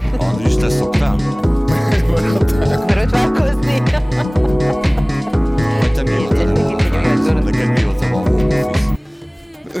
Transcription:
Already playing: A3 C#4 D#4 F#4 A4 D#5 B5
0.10 closed hi-hat
0.21 B2, open hi-hat
0.33 closed hi-hat, high conga, shaker
0.45 C#2 G#3 B3 D#4 F#4 B4 F#5 C#6, kick, closed hi-hat
0.59 clap, closed hi-hat, high conga
0.70 C#3, open hi-hat, shaker
0.83 muted slap bass stroke, closed hi-hat
0.94 C#2, kick, clap, closed hi-hat
1.07 closed hi-hat, low conga
1.18 C#3, open hi-hat, shaker
1.32 closed hi-hat
1.43 A1 A3 B3 C#4 E4 G#4 G#5, kick, closed hi-hat
1.56 closed hi-hat, high conga
1.68 A2, open hi-hat, low conga, shaker
1.80 closed hi-hat, shaker
1.92 A1, kick, clap, closed hi-hat
2.05 closed hi-hat
2.16 A2, open hi-hat
2.29 open hi-hat, high conga, shaker
2.40 F#2 A3 C#4 E4 G#4 F#5 E6, kick, closed hi-hat, shaker
2.53 closed hi-hat, high conga
2.65 F#1, open hi-hat, shaker
2.78 muted slap bass stroke, closed hi-hat
2.90 F#2, kick, clap, closed hi-hat
3.02 closed hi-hat, low conga
3.13 B2 A3 C#4 D#4 F#4 B4 A5 D#6, open hi-hat, shaker
3.27 closed hi-hat
3.38 B1, kick, closed hi-hat
3.51 closed hi-hat, high conga
3.63 B2, open hi-hat, shaker
3.76 closed hi-hat
3.87 B1, kick, clap, closed hi-hat
4.00 closed hi-hat
4.11 B2, open hi-hat
4.25 closed hi-hat, high conga, shaker
4.36 C#2 G#3 B3 D#4 F#4 F#5 C#6, kick, closed hi-hat, shaker
4.49 closed hi-hat, high conga
4.60 C#3, open hi-hat, shaker
4.73 muted slap bass stroke, closed hi-hat
4.85 C#2, kick, clap, closed hi-hat
4.98 closed hi-hat, low conga
5.09 C#3, open hi-hat, shaker
5.22 closed hi-hat
5.33 A1 A3 B3 C#4 E4 G#4 G#5 C#6, kick, closed hi-hat
5.46 closed hi-hat, high conga
5.57 A2, open hi-hat, low conga, shaker
5.71 closed hi-hat
5.82 A1, kick, clap, closed hi-hat
5.95 closed hi-hat
6.06 A2, open hi-hat
6.20 open hi-hat, high conga, shaker
6.30 F#2 A3 C#4 E4 G#4 F#5 E6, kick, closed hi-hat, shaker
6.44 closed hi-hat, high conga
6.55 F#1, open hi-hat
6.68 muted slap bass stroke, closed hi-hat
6.80 F#2, kick, clap, closed hi-hat
6.93 closed hi-hat, low conga
7.04 B2 A3 C#4 D#4 F#4 B4 A5 D#6, open hi-hat
7.17 closed hi-hat
7.29 B1, kick, closed hi-hat
7.42 closed hi-hat, high conga
7.53 B2, open hi-hat, shaker
7.66 closed hi-hat
7.77 B1, kick, clap, closed hi-hat
7.91 closed hi-hat
8.02 B2, open hi-hat
8.14 closed hi-hat, high conga, shaker
8.26 C#2 G#3 B3 D#4 F#4 F#5 C#6, kick, closed hi-hat
8.39 clap, closed hi-hat, high conga
8.51 C#3, open hi-hat, shaker
8.63 muted slap bass stroke, closed hi-hat
8.75 C#2, kick, clap, closed hi-hat
8.88 closed hi-hat, low conga

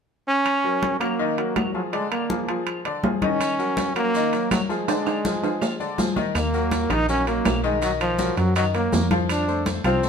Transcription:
0.28 C#4
0.46 high conga, high timbale, claves
0.64 F#3 F#4 A#4, high conga
0.83 high conga, high timbale, low timbale
1.00 F#3 A#3 F#4 A#4, high conga, high timbale, claves
1.19 D#3 D#4 D#5, high conga
1.38 F#3 F#4 A#4, high conga, high timbale
1.56 F#3, high conga, high timbale, low timbale, claves
1.74 F3 F#3 F4 G#4, high conga
1.93 D3 G#3 D4 D5, high conga, high timbale
2.11 A#3, high conga, high timbale, claves
2.30 F3 F4 G#4, high conga, low timbale
2.48 F3 F4 G#4, high timbale
2.67 high conga, high timbale, claves
2.85 D3 D4 D5, high conga, high timbale
3.03 F3 F4 G#4, high conga, low timbale
3.22 D#3 C#4 D#4 D#5, high conga, high timbale
3.40 high conga, high timbale, claves, maracas
3.59 F#3 F#4 A#4, high conga, maracas
3.77 high conga, high timbale, low timbale, maracas
3.96 F#3 A#3 F#4 A#4, high conga, high timbale, claves, maracas
4.14 D#3 D#4 D#5, high conga, maracas
4.33 F#3 F#4 A#4, high conga, high timbale, maracas
4.51 F#3, high conga, high timbale, low timbale, claves, maracas
4.69 F3 G#3 F4 G#4, high conga, maracas
4.88 D3 D4 D5, high conga, high timbale, maracas
5.06 high conga, high timbale, claves, maracas
5.25 F3 F4 G#4, high conga, maracas
5.43 F3 F4 G#4, high timbale, maracas
5.62 high conga, low timbale, claves, maracas
5.80 D3 D4 D5, high conga, maracas
5.98 F3 F4 G#4, high conga, low timbale, maracas
6.16 D#3 D#4 D#5, high conga, low timbale, maracas
6.35 D#2 A#3, high conga, high timbale, claves, maracas
6.53 F#3 F#4 A#4, high conga, maracas
6.71 high conga, high timbale, low timbale, maracas
6.90 A#1 D#3 D#4 D#5, high conga, high timbale, claves, maracas
7.09 F#3 C#4 F#4 A#4, high conga, maracas
7.27 F#3 A#3 F#4 A#4, high conga, high timbale, maracas
7.45 B1, high conga, high timbale, low timbale, claves, maracas
7.63 D#3 G#3 D#4 D#5, high conga, maracas
7.82 D#3 F#3 D#4 D#5, high conga, high timbale, maracas
8.00 F3, high conga, high timbale, claves, maracas
8.19 F#3 F#4 A#4, high conga, low timbale, maracas
8.37 F#2 F#3, high timbale, maracas
8.56 D#3 F#3 D#4 D#5, high conga, high timbale, claves, maracas
8.74 F#3 A#3 F#4 A#4, high conga, high timbale, maracas
8.92 F2, high conga, low timbale, maracas
9.11 F3 F4 F5, high conga, high timbale, maracas
9.29 D4, high conga, high timbale, claves, maracas
9.48 A3 A4 C5, high conga, maracas
9.66 high conga, high timbale, low timbale, maracas
9.84 C2 F3 C4 F4 F5, high conga, high timbale, claves, maracas
10.03 A3 A4 C5, high conga, maracas

